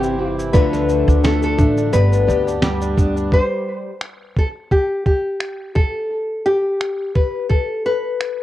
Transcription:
Already playing: G1 C3 E3 G3 C4 E4 G4 B4 C5
0.03 E4, shaker
0.18 C4
0.38 E4, shaker
0.52 D2 D3 F3 A3 F4 B4 D5, kick, shaker
0.73 D4, snare, shaker
0.89 A3, shaker
1.08 D2 D4, shaker
1.24 A3 A4, snare, shaker
1.42 D4 A4, shaker
1.58 A1 A3 D4, kick, shaker
1.77 D4, shaker
1.92 G1 G2 B3 G4 B4 D5, shaker
2.12 D4, shaker
2.26 D2 B3 G4 D5, shaker
2.47 D4, shaker
2.62 G3 G4, snare, shaker
2.81 D4, shaker
2.97 B3 D4, kick, shaker
3.16 D4, shaker
3.32 C5, kick
4.01 finger snap
4.37 A4, kick
4.71 G4, kick
5.06 G4, kick
5.41 finger snap
5.75 A4, kick
6.46 G4
6.81 finger snap
7.15 B4, kick
7.49 A4, kick
7.86 B4
8.20 finger snap

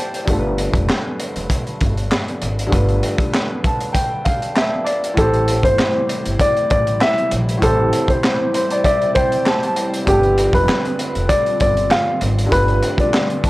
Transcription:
Already playing: A2 E3 C4 G4 C5 D5 E5 G5 A5
0.14 closed hi-hat
0.25 G1 G2 D3 A3, kick, closed hi-hat
0.30 F4 A4
0.39 B4
0.58 closed hi-hat
0.74 F1, kick, closed hi-hat
0.89 snare, clap
1.20 closed hi-hat
1.36 F1, closed hi-hat
1.50 kick, closed hi-hat
1.67 closed hi-hat
1.81 G1, kick, closed hi-hat
1.97 closed hi-hat
2.12 snare, clap
2.28 closed hi-hat
2.42 G#1, closed hi-hat
2.59 closed hi-hat
2.66 G2 D3 A3
2.72 G1 F4 B4, kick, closed hi-hat
2.89 closed hi-hat
3.03 closed hi-hat
3.18 kick, closed hi-hat
3.34 snare, clap
3.64 A5, kick, closed hi-hat
3.81 closed hi-hat
3.93 G5, kick, closed hi-hat
4.25 F5, kick, closed hi-hat
4.42 closed hi-hat
4.56 E5, snare, clap
4.84 D5, closed hi-hat
5.04 closed hi-hat
5.14 A1 A2 C3 E3 G3 A3 C4 E4, kick, closed hi-hat
5.18 G4 A4 C5
5.34 closed hi-hat
5.48 closed hi-hat
5.63 G1 C5, kick, closed hi-hat
5.79 snare, clap
6.09 closed hi-hat
6.26 G1, closed hi-hat
6.39 D5, kick, closed hi-hat
6.57 closed hi-hat
6.70 A1 D5, kick, closed hi-hat
6.87 closed hi-hat
7.01 E5, snare, clap
7.18 closed hi-hat
7.31 A#1, closed hi-hat
7.49 closed hi-hat
7.58 A2 E3 C4
7.62 A1 C4 G4 A4 C5, kick, closed hi-hat
7.93 closed hi-hat
8.08 C5, kick, closed hi-hat
8.24 snare, clap
8.54 C5, closed hi-hat
8.70 D5, closed hi-hat
8.84 D5 E5, kick, closed hi-hat
9.02 closed hi-hat
9.15 C5 G5, kick, closed hi-hat
9.32 closed hi-hat
9.46 A5, snare, clap
9.63 A5, closed hi-hat
9.76 closed hi-hat
9.94 closed hi-hat
10.05 G1 G2 D3 A3 F4 G4, kick, closed hi-hat
10.10 F4 A4
10.18 B4
10.23 closed hi-hat
10.38 closed hi-hat
10.53 F1 B4, kick, closed hi-hat
10.69 snare, clap
10.85 closed hi-hat
10.99 closed hi-hat
11.15 F1, closed hi-hat
11.29 D5, kick, closed hi-hat
11.46 closed hi-hat
11.60 G1 D5, kick, closed hi-hat
11.77 closed hi-hat
11.91 F5, snare, clap
12.21 G#1, closed hi-hat
12.39 closed hi-hat
12.46 G2 D3 A3
12.52 G1 F4 B4, kick, closed hi-hat
12.68 closed hi-hat
12.83 closed hi-hat
12.98 D5, kick, closed hi-hat
13.14 snare, clap
13.30 closed hi-hat
13.44 A5, kick, closed hi-hat

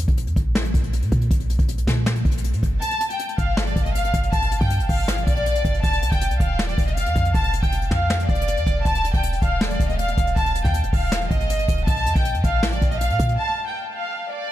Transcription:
0.08 A#1, kick, closed hi-hat
0.17 closed hi-hat
0.27 F2, closed hi-hat
0.36 A1, kick, closed hi-hat
0.55 snare
0.65 closed hi-hat
0.74 A#1, kick, closed hi-hat
0.84 closed hi-hat
0.93 closed hi-hat
1.02 A#2, closed hi-hat
1.12 A#2, kick, closed hi-hat
1.21 closed hi-hat
1.31 A#1, kick, closed hi-hat
1.40 closed hi-hat
1.50 closed hi-hat
1.59 A#1, kick, closed hi-hat
1.68 closed hi-hat
1.78 closed hi-hat
1.87 A#2, kick, snare
2.06 snare
2.16 closed hi-hat
2.25 A#1, kick, closed hi-hat
2.31 closed hi-hat
2.38 closed hi-hat
2.44 closed hi-hat
2.53 A#2, closed hi-hat
2.63 G1, kick, closed hi-hat
2.82 A5, closed hi-hat
2.91 closed hi-hat
3.01 closed hi-hat
3.10 G5, closed hi-hat
3.19 closed hi-hat
3.29 closed hi-hat
3.38 G1 F5, kick, closed hi-hat
3.57 snare
3.67 D5, closed hi-hat
3.76 G1, kick, closed hi-hat
3.85 D#5, closed hi-hat
3.95 F5, closed hi-hat
4.04 closed hi-hat
4.14 G1, kick, closed hi-hat
4.23 closed hi-hat
4.33 G1 A5, kick, closed hi-hat
4.42 closed hi-hat
4.52 closed hi-hat
4.61 G2 G5, kick, closed hi-hat
4.70 closed hi-hat
4.80 F1, closed hi-hat
4.89 G1 F5, kick, open hi-hat
5.08 snare, hi-hat pedal
5.18 closed hi-hat
5.27 A#1 D5, kick, closed hi-hat
5.37 closed hi-hat
5.46 closed hi-hat
5.55 closed hi-hat
5.65 G1, kick, closed hi-hat
5.74 closed hi-hat
5.84 F1 A5, kick, closed hi-hat
5.93 closed hi-hat
6.02 C2, closed hi-hat
6.12 F1 G5, kick, closed hi-hat
6.21 closed hi-hat
6.31 C2, closed hi-hat
6.40 D#1 F5, kick, closed hi-hat
6.59 snare
6.68 D5, closed hi-hat
6.78 F1, kick, closed hi-hat
6.87 D#5, closed hi-hat
6.97 F5, closed hi-hat
7.06 F2, closed hi-hat
7.16 F2, kick, closed hi-hat
7.25 closed hi-hat
7.34 F1 A5, kick, closed hi-hat
7.44 closed hi-hat
7.53 closed hi-hat
7.63 F1 G5, kick, closed hi-hat
7.72 closed hi-hat
7.82 closed hi-hat
7.91 F2 F5, kick, snare
8.10 snare
8.19 closed hi-hat
8.29 F1 D5, kick, closed hi-hat
8.35 closed hi-hat
8.41 closed hi-hat
8.48 closed hi-hat
8.57 F2, closed hi-hat
8.67 F1, kick, closed hi-hat
8.85 D#1 A5, kick, closed hi-hat
8.95 closed hi-hat
9.04 closed hi-hat
9.14 D#1 G5, kick, closed hi-hat
9.23 closed hi-hat
9.33 closed hi-hat
9.42 D#1 F5, kick, closed hi-hat
9.61 snare
9.70 D5, closed hi-hat
9.80 D#1, kick, closed hi-hat
9.89 D#5, closed hi-hat
9.99 F5, closed hi-hat
10.08 closed hi-hat
10.18 D#1, kick, closed hi-hat
10.27 closed hi-hat
10.36 D#1 A5, kick, closed hi-hat
10.46 closed hi-hat
10.55 closed hi-hat
10.65 D#2 G5, kick, closed hi-hat
10.74 closed hi-hat
10.84 D1, closed hi-hat
10.93 D#1 F5, kick, open hi-hat
11.12 snare, hi-hat pedal
11.21 closed hi-hat
11.31 G1 D#5, kick, closed hi-hat
11.40 closed hi-hat
11.50 closed hi-hat
11.59 closed hi-hat
11.68 D#1, kick, closed hi-hat
11.78 closed hi-hat
11.87 A#1 A5, kick, closed hi-hat
11.97 closed hi-hat
12.06 F2, closed hi-hat
12.16 A#1 G5, kick, closed hi-hat
12.25 closed hi-hat
12.34 F2, closed hi-hat
12.44 A1 F5, kick, closed hi-hat
12.63 snare
12.72 D5, closed hi-hat
12.82 A#1, kick, closed hi-hat
12.91 D#5, closed hi-hat
13.01 F5, closed hi-hat
13.10 A#2, closed hi-hat
13.19 A#2, kick, closed hi-hat
13.29 closed hi-hat
13.38 A5
13.67 G5
13.95 F5
14.33 D5

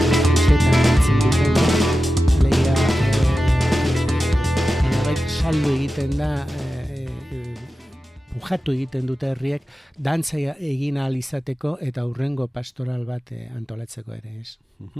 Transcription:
Already playing: E1 D4 E4 F#4 G#4
0.01 snare, closed hi-hat
0.12 E4, snare, closed hi-hat
0.24 E2 D3, closed hi-hat
0.36 G#3, closed hi-hat
0.48 D4, kick, closed hi-hat
0.60 E1, closed hi-hat
0.72 E4, snare, closed hi-hat
0.84 E4, snare, closed hi-hat
0.97 D3, kick, closed hi-hat
1.08 G#1
1.21 D3, closed hi-hat
1.32 E1 G#3, closed hi-hat
1.45 E1, closed hi-hat
1.55 E3, snare, closed hi-hat
1.62 snare, closed hi-hat
1.68 A3, snare, closed hi-hat
1.74 snare, closed hi-hat
1.80 E3, snare, closed hi-hat
1.93 closed hi-hat
2.03 closed hi-hat
2.17 E2, closed hi-hat
2.28 kick, closed hi-hat
2.41 kick, closed hi-hat
2.52 E1, snare, closed hi-hat
2.65 closed hi-hat
2.76 G#3, snare, closed hi-hat
2.89 E4, snare, closed hi-hat
3.00 G#1 A3
3.12 snare, closed hi-hat
3.23 E1 E3 B4, kick, closed hi-hat
3.37 E1 D4, closed hi-hat
3.48 kick, closed hi-hat
3.60 snare, closed hi-hat
3.72 snare, closed hi-hat
3.84 snare, closed hi-hat
3.96 E4, closed hi-hat
4.08 E2 D3, closed hi-hat
4.20 G#3, closed hi-hat
4.33 D4, kick, closed hi-hat
4.44 E1, closed hi-hat
4.57 snare, closed hi-hat
4.68 snare, closed hi-hat
4.80 D3, kick, closed hi-hat
4.91 G#1, snare, closed hi-hat
5.04 D3, closed hi-hat
5.16 E1 G#3, closed hi-hat
5.29 E1, closed hi-hat
5.40 E3, kick, closed hi-hat
5.52 A3, snare, closed hi-hat
5.64 E3, snare, closed hi-hat
5.76 closed hi-hat
5.88 snare, closed hi-hat
6.00 E2, closed hi-hat
6.12 kick, closed hi-hat
6.24 kick, closed hi-hat
6.36 E1, closed hi-hat
6.48 snare, closed hi-hat
6.58 snare, closed hi-hat
6.60 closed hi-hat
6.72 closed hi-hat
6.84 G#1, kick, closed hi-hat
6.96 closed hi-hat
7.07 E1 E3 D5, kick, closed hi-hat
7.20 E1 D4, closed hi-hat
7.32 kick, closed hi-hat
7.44 closed hi-hat
7.56 snare, closed hi-hat
7.68 snare, closed hi-hat
7.79 E4, snare, closed hi-hat
7.92 E2 D3, closed hi-hat
8.03 G#3, closed hi-hat
8.16 D4, kick, closed hi-hat
8.28 E1, closed hi-hat
8.40 snare, closed hi-hat
8.52 snare, closed hi-hat
8.64 D3, kick, closed hi-hat
8.76 G#1, snare, closed hi-hat
8.88 D3, closed hi-hat
8.99 E1 G#3, closed hi-hat
9.13 E1, closed hi-hat
9.23 E3, snare, closed hi-hat
9.36 A3, snare, closed hi-hat
9.47 E3, snare, closed hi-hat
9.60 snare, closed hi-hat
9.72 snare, closed hi-hat
9.84 E2, closed hi-hat
9.96 snare, closed hi-hat
10.01 snare, closed hi-hat
10.08 snare, closed hi-hat
10.14 snare, closed hi-hat
10.20 E2, snare, closed hi-hat
10.32 E1 E3, snare, closed hi-hat
10.44 D3, kick, closed hi-hat
10.56 A3, closed hi-hat
10.67 D2, snare
10.80 snare, closed hi-hat

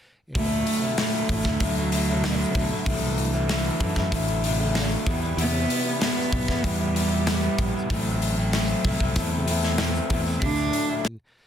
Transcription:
0.35 D2 D3 F#3 A3 E4, kick, open hi-hat
0.67 open hi-hat
0.82 F#3 A3 E4
0.98 D3 F#3 A3 E4, snare, open hi-hat
1.29 A1 A3 E4, kick, open hi-hat
1.45 D2 F#3 A3 E4, kick, snare
1.60 D2 D3 F#3 A3 E4, kick, open hi-hat
1.76 F#3 A3 E4
1.92 D3 F#3 A3 E4, open hi-hat
2.08 F#3 A3 E4
2.24 D3 F#3 A3 E4, snare, open hi-hat
2.55 D2 D3 F#3 A3 E4, kick, open hi-hat
2.70 F#3 A3 E4
2.85 C2 D3 E3 F#3 A3 E4, kick, open hi-hat
3.18 open hi-hat
3.33 F#3 A3 E4
3.49 D3 F#3 A3 E4, snare, open hi-hat
3.80 F#2 D3 F#3 A3 E4, kick, open hi-hat
3.96 F#2 F#3 A3 E4, kick, snare
4.11 A1 D3 F#3 A3 E4, kick, open hi-hat
4.28 F#3 A3 E4
4.43 D3 F#3 A3 E4, open hi-hat
4.58 F#3 A3 E4
4.74 D3 F#3 A3 E4, snare, open hi-hat
5.06 E2 E3 G3 B3 E4, kick, open hi-hat
5.21 G3 B3 E4
5.37 E2 E3 G3 B3 E4, open hi-hat
5.70 open hi-hat
5.84 G3 B3 E4
6.00 E3 G3 B3 E4, snare, open hi-hat
6.31 B1 E3 G3 B3 E4, kick, open hi-hat
6.48 E2 G3 B3 E4, kick, snare
6.63 E2 E3 G3 B3 E4, kick, open hi-hat
6.79 G3 B3 E4
6.95 E3 G3 B3 E4, open hi-hat
7.10 G3 B3 E4
7.26 E3 G3 B3 E4, snare, open hi-hat
7.58 A#1 E3 G3 B3 E4, kick, open hi-hat
7.74 G3 B3 E4
7.90 A1 A2 E3 F#3 A3 C4 E4, kick, open hi-hat
8.22 open hi-hat
8.37 A3 C4 E4
8.53 A2 E3 A3 C4 E4, snare, open hi-hat
8.84 C2 E3 A3 C4 E4, kick, open hi-hat
9.00 C2 A3 C4 E4, kick
9.15 E2 E3 A3 C4 E4, kick, open hi-hat
9.31 A3 C4 E4
9.47 E3 A3 C4 E4, open hi-hat
9.63 A3 C4 E4, snare
9.78 A2 E3 A3 C4 E4, snare, open hi-hat
10.09 E2 E3 A3 C4 E4, kick, open hi-hat
10.25 A3 C4 E4
10.41 D2 D3 F#3 A3 D4 E4, kick, open hi-hat
10.73 open hi-hat
10.89 F#3 A3 E4
11.03 D4, open hi-hat

